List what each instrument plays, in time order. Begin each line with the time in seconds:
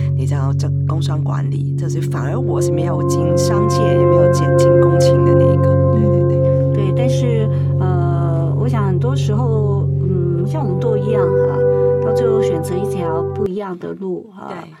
Already playing: synth drone F#2 C#3, analog synth pad A#3
0.02 analog synth pad F#2
1.04 analog synth pad F4
1.98 analog synth pad C5
7.76 analog synth pad G4
9.76 analog synth pad B4